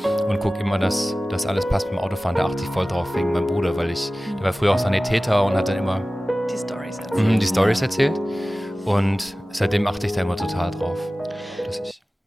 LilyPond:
<<
  \new Staff \with { instrumentName = "Upright piano" } { \time 3/4 \key gis \dorian \tempo 4 = 76 cis''2 b'4 | ais'4 gis'4. r8 | dis''4 cis''4 b'4 | ais'2~ ais'8 r8 |
b'8 gis'8 gis''8 b'8 dis''8 b'8 | }
  \new Staff \with { instrumentName = "Upright piano" } { \time 3/4 \key gis \dorian gis,4 <gis b dis'>2 | cis,4 <gis cis' eis'>2 | b,,4 <b cis' fis'>2 | fis,4 <gis cis' fis'>2 |
gis,4 dis2 | }
>>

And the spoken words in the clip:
und gucke immer, dass, dass alles passt beim Autofahren. Da achte ich voll drauf wegen meinem Bruder, weil ich, der war früher auch Sanitäter und hat dann immer Die Stories mhm, erzählt. die Stories ja. erzählt. Und seitdem achte ich da immer total drauf, dass ich.